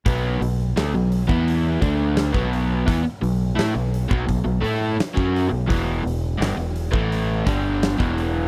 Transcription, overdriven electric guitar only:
\new Staff \with { instrumentName = "Overdriven electric guitar" } { \clef bass \time 4/4 \key e \lydian \tempo 4 = 85 <b, fis b>8 <b, fis>8 <d a>16 <b, fis>8 <e b e'>8. <d a d'>8. <b, fis b>8. | <e b>16 r16 <b, fis>8 <a e'>16 <b, fis>8 <b, fis>16 <b, fis>16 <b, fis>16 <a e' a'>8 r16 <fis cis' fis'>8 <b, fis>16 | <e, b, e>8 <e, b,>8 <g, d>16 <e, b,>8 <a, e a>8. <g, d g>8. <e, b, e>8. | }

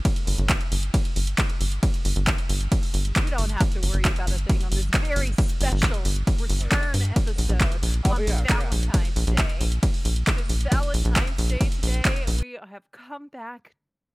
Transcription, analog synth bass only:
\new Staff \with { instrumentName = "Analog synth bass" } { \clef bass \time 4/4 \key g \dorian \tempo 4 = 135 r8 g,,16 g,,8 r16 g,,8 r8 g,,8 r8 g,,8 | r8 g,,16 g,,8 r16 g,,8 r8 g,,8 r8 g,,8 | r8 g,,16 g,,8 r16 g,,8 r8 g,,8 r8 g,,8 | r8 g,,16 g,,8 r16 g,,8 r8 g,,8 r8 g,8 |
r8 bes,,16 bes,,8 r16 bes,,8 r8 bes,,8 r8 bes,,8 | r8 bes,,16 bes,,8 r16 bes,,8 r8 bes,,8 r8 bes,,8 | r8 bes,,16 bes,,8 r16 bes,,8 r8 bes,,8 r8 bes,,8 | }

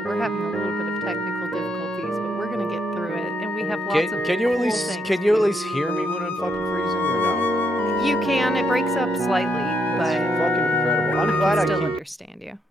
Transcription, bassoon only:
\new Staff \with { instrumentName = "Bassoon" } { \clef bass \time 3/4 \key ges \major \tempo 4 = 62 aes,8 aes,8 bes,8 bes,8 bes,8 bes,8 | ees8 ees8 ees8 ees8 ees8 ees8 | ges,2 bes,4 | b,2 dis,4 | }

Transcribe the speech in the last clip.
We're having a little bit of technical difficulties, but we're gonna get through it, and we have lots Can, of. can you at cool least things can for you at least hear me when I'm fucking freezing or no? You can. It breaks up slightly, That's but fucking incredible. I'm I glad can I still keep understand you.